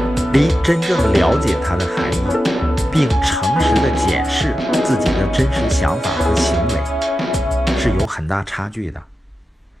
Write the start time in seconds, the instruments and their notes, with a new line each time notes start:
Already playing: 808-style bass G#1, felt piano B3 C#4 E4 A4, string section B3
0.17 808-style bass B1, kick, closed hi-hat, maracas
0.34 snare, maracas
0.50 808-style bass C#2, kick, closed hi-hat, maracas
0.67 triangle
0.82 open hi-hat, maracas
0.95 808-style bass C#2, felt piano B3 C#4
0.99 felt piano E4, triangle, maracas
1.04 felt piano A4
1.15 snare, closed hi-hat, maracas
1.32 closed hi-hat
1.47 closed hi-hat, maracas
1.64 maracas
1.80 closed hi-hat, maracas
1.97 snare
2.12 kick, closed hi-hat, maracas
2.25 felt piano B3 C#4
2.30 felt piano E4, maracas
2.34 felt piano A4
2.45 snare, closed hi-hat, maracas
2.62 808-style bass C#2
2.77 808-style bass G#1, kick, closed hi-hat, maracas
2.95 snare, maracas
3.09 808-style bass C#2, string section C#4, soft synth lead G#5, kick, closed hi-hat, maracas
3.43 closed hi-hat, maracas
3.56 felt piano B3 D#4, maracas
3.60 808-style bass C#2, felt piano E4, snare
3.65 felt piano G#4
3.76 snare, closed hi-hat, maracas
3.93 snare
4.08 soft synth lead F#5, closed hi-hat, maracas
4.25 maracas
4.39 soft synth lead E5, kick, closed hi-hat, maracas
4.58 snare
4.69 felt piano B3 D#4
4.73 felt piano E4, soft synth lead D#5, snare, closed hi-hat, maracas
4.78 felt piano G#4
4.90 maracas
5.06 808-style bass G#1, snare, closed hi-hat, maracas
5.38 808-style bass B1, soft synth lead C#5, kick, closed hi-hat, maracas
5.55 snare, maracas
5.64 soft synth lead D#5
5.70 808-style bass C#2, soft synth lead C#5, kick, closed hi-hat, maracas
5.88 triangle
6.03 soft synth lead E5, open hi-hat, maracas
6.16 felt piano B3 C#4
6.20 808-style bass C#2, felt piano E4, triangle, maracas
6.25 felt piano G#4
6.36 snare, closed hi-hat, maracas
6.54 closed hi-hat
6.69 closed hi-hat, maracas
6.85 maracas
7.01 closed hi-hat, maracas
7.19 snare
7.34 kick, closed hi-hat, maracas
7.51 808-style bass B1, maracas
7.67 snare, closed hi-hat, maracas
7.84 808-style bass G#1
7.99 soft synth lead E5, kick, closed hi-hat, maracas